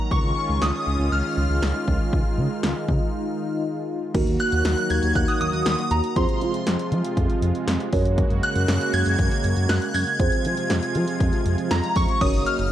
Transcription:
Already playing: analog synth pad D#3, synth bell A#5
0.11 analog synth bass C#2, analog synth pad G#3 C#4 F4, synth bell C#6, kick
0.24 analog synth bass C#2
0.49 analog synth bass C#2
0.62 analog synth bass C#2, synth bell D#6, snare
0.87 analog synth bass C#2
0.99 analog synth bass C#2
1.12 analog synth bass C#2, synth bell F6
1.37 analog synth bass C#2
1.50 analog synth bass C#2
1.62 analog synth bass C#2, snare
1.88 analog synth bass C#2, kick
2.13 analog synth bass C#2, analog synth pad D#4, kick
2.38 analog synth bass C#3
2.63 analog synth bass C#2, snare
2.89 analog synth bass C#3, kick
4.14 analog synth bass D#2, analog synth pad D#3 F#3 A#3 F#4, synth keys A#3 D#4 F#4 A#4, kick, closed hi-hat, crash
4.27 analog synth bass D#2, closed hi-hat
4.40 synth bell F#6, closed hi-hat
4.52 analog synth bass D#2, closed hi-hat
4.65 analog synth bass D#2, snare, closed hi-hat
4.78 closed hi-hat
4.90 analog synth bass D#2, synth bell G#6, closed hi-hat
5.03 analog synth bass D#2, closed hi-hat
5.15 analog synth bass D#2, synth bell F#6, kick, closed hi-hat
5.28 synth bell D#6, closed hi-hat
5.41 analog synth bass D#2, synth bell D#6, closed hi-hat
5.53 analog synth bass D#2, closed hi-hat
5.66 analog synth bass D#2, snare, closed hi-hat
5.79 closed hi-hat
5.91 analog synth bass D#2, synth bell A#5, closed hi-hat
6.04 closed hi-hat
6.16 analog synth bass F2, analog synth pad C3 F3 G#3 F4, synth keys C4 F4 G#4 C5, synth bell C6, kick, closed hi-hat
6.29 closed hi-hat
6.41 analog synth bass F3, closed hi-hat
6.54 closed hi-hat
6.67 analog synth bass F2, snare, closed hi-hat
6.79 closed hi-hat
6.92 analog synth bass F3, closed hi-hat
7.04 closed hi-hat
7.17 analog synth bass F2, kick, closed hi-hat
7.30 closed hi-hat
7.42 analog synth bass F2, closed hi-hat
7.55 closed hi-hat
7.67 analog synth bass F2, snare, closed hi-hat
7.80 closed hi-hat
7.93 analog synth bass F#2, analog synth pad C#3 A#3 F#4, synth keys C#4 F#4 A#4 C#5, kick, open hi-hat
8.05 closed hi-hat
8.18 kick, closed hi-hat
8.30 analog synth bass F#2, closed hi-hat
8.43 synth bell F#6, closed hi-hat
8.56 analog synth bass F#2, closed hi-hat
8.68 analog synth bass F#2, snare, closed hi-hat
8.81 closed hi-hat
8.94 analog synth bass F#2, synth bell G#6, closed hi-hat
9.06 analog synth bass F#2, closed hi-hat
9.19 analog synth bass F#2, kick, closed hi-hat
9.31 closed hi-hat
9.44 analog synth bass F#2, closed hi-hat
9.57 analog synth bass F#2, closed hi-hat
9.69 analog synth bass F#2, synth bell F#6, snare, closed hi-hat
9.82 closed hi-hat
9.94 analog synth bass F#2, synth bell G#6, open hi-hat
10.07 closed hi-hat
10.19 analog synth bass F2, analog synth pad C3 F3 G#3 F4, synth keys C4 F4 G#4 C5, kick, closed hi-hat
10.32 closed hi-hat
10.45 analog synth bass F3, closed hi-hat
10.57 closed hi-hat
10.70 analog synth bass F2, snare, closed hi-hat
10.83 closed hi-hat
10.95 analog synth bass F3, closed hi-hat
11.08 closed hi-hat
11.20 analog synth bass F2, kick, closed hi-hat
11.33 closed hi-hat
11.46 analog synth bass F2, closed hi-hat
11.58 closed hi-hat
11.71 analog synth bass F2, synth bell A#5, snare, closed hi-hat
11.84 closed hi-hat
11.96 analog synth bass F2, synth bell C#6, kick, open hi-hat
12.09 closed hi-hat
12.21 analog synth bass F#1, analog synth pad C#3 F#3 A#3 D#4, synth keys C#4 F#4 A#4 C#5, synth bell D#6, kick, closed hi-hat, crash
12.34 analog synth bass F#1, closed hi-hat
12.46 synth bell F6, closed hi-hat
12.59 analog synth bass F#1, closed hi-hat

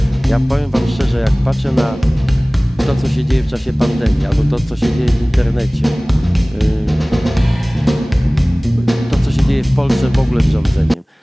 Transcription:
0.00 fingered electric bass C2
0.11 snare
0.24 fingered electric bass C3, kick, closed hi-hat
0.50 fingered electric bass G1, closed hi-hat
0.74 fingered electric bass A#1, snare, closed hi-hat
1.00 fingered electric bass B1, kick, snare, closed hi-hat
1.26 fingered electric bass C2, kick, closed hi-hat
1.52 closed hi-hat
1.65 fingered electric bass D2, snare
1.77 snare, closed hi-hat
2.03 fingered electric bass D#2, kick, closed hi-hat
2.16 fingered electric bass C2, snare
2.29 kick, closed hi-hat
2.54 fingered electric bass A#1, kick, closed hi-hat
2.79 fingered electric bass C2, snare, closed hi-hat
3.04 fingered electric bass D2, closed hi-hat
3.30 kick, closed hi-hat
3.55 closed hi-hat
3.68 fingered electric bass D2
3.81 snare, closed hi-hat
4.06 fingered electric bass D2, kick, closed hi-hat
4.19 snare
4.32 fingered electric bass D3, kick, closed hi-hat
4.57 fingered electric bass A1, closed hi-hat
4.82 fingered electric bass D2, snare, closed hi-hat
5.07 fingered electric bass B1, kick, snare, closed hi-hat
5.34 fingered electric bass C2, kick, closed hi-hat
5.59 closed hi-hat
5.73 fingered electric bass D2
5.84 snare, closed hi-hat
6.09 fingered electric bass D#2, kick, closed hi-hat
6.22 fingered electric bass F2, snare
6.35 kick, closed hi-hat
6.61 fingered electric bass D#2, kick, closed hi-hat
6.74 fingered electric bass D2
6.87 fingered electric bass D#2, snare
6.99 snare
7.12 fingered electric bass A1, snare
7.25 snare
7.37 fingered electric bass A#1, kick, crash
7.63 closed hi-hat
7.75 fingered electric bass D2, snare
7.87 snare, closed hi-hat
8.12 fingered electric bass C2, kick, closed hi-hat
8.25 fingered electric bass D2
8.37 fingered electric bass F2, kick, closed hi-hat
8.63 fingered electric bass A#2, closed hi-hat
8.88 snare, closed hi-hat
9.12 fingered electric bass A#1, kick, snare, closed hi-hat
9.27 fingered electric bass D2
9.39 fingered electric bass C2, kick, closed hi-hat
9.63 fingered electric bass C2, closed hi-hat
9.89 fingered electric bass C2, snare, closed hi-hat
10.14 kick, closed hi-hat
10.28 fingered electric bass D2
10.40 fingered electric bass D#2, kick, closed hi-hat
10.65 kick, closed hi-hat
10.77 fingered electric bass D#2
10.90 fingered electric bass D#1, snare, closed hi-hat

